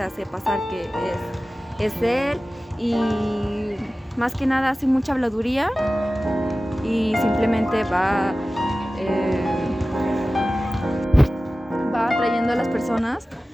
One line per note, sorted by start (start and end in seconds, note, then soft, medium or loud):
0.00 0.93 F2 soft
0.00 0.93 D#4 soft
0.00 0.99 G4 soft
0.00 0.94 A#4 soft
0.00 0.99 C5 medium
0.00 0.47 G5 medium
0.00 0.94 A#5 medium
0.00 0.99 C6 medium
0.46 0.92 A4 soft
0.46 0.95 A5 medium
0.94 5.74 A#1 soft
0.94 5.27 A#4 soft
0.94 2.94 A#5 medium
1.95 3.50 F3 soft
2.92 5.75 D4 soft
2.92 5.75 G4 soft
2.92 5.75 F5 soft
2.92 5.76 A#5 soft
2.99 5.78 D6 soft
2.99 5.79 G6 soft
5.76 6.23 C#2 soft
5.76 7.14 D#5 medium
6.24 7.12 F3 soft
6.24 7.12 C4 soft
6.24 7.12 D#4 soft
6.24 7.12 G#4 soft
7.14 8.07 F3 soft
7.14 8.07 C4 soft
7.14 8.07 D#4 soft
7.14 8.07 G#4 soft
7.14 7.61 F5 medium
7.62 8.55 F5 soft
7.62 8.57 C6 soft
7.68 8.58 D#6 soft
7.68 8.60 G#6 soft
8.11 8.55 F3 soft
8.11 8.55 C4 soft
8.11 8.55 D#4 soft
8.11 8.56 G#4 soft
8.56 9.04 C#2 soft
8.56 9.48 A#5 medium
9.06 9.90 F#3 soft
9.06 9.90 C4 soft
9.06 9.90 D#4 soft
9.06 9.90 G#4 soft
9.45 10.35 G#5 medium
9.93 10.33 F#3 soft
9.93 10.33 C4 soft
9.93 10.33 D#4 soft
9.93 10.33 G#4 soft
10.35 10.80 C#2 soft
10.35 12.13 G5 medium
10.81 11.67 F3 soft
10.81 11.67 C4 soft
10.81 11.67 D#4 soft
10.81 11.68 A#4 soft
11.70 12.53 F3 soft
11.70 12.54 C4 soft
11.70 12.54 D#4 soft
11.70 12.54 A#4 soft
12.11 12.98 F5 medium
12.16 13.00 C6 soft
12.16 13.00 D#6 soft
12.22 13.00 A#6 soft
12.57 13.00 F3 soft
12.57 13.00 C4 soft
12.57 13.00 D#4 soft
12.57 13.00 A#4 soft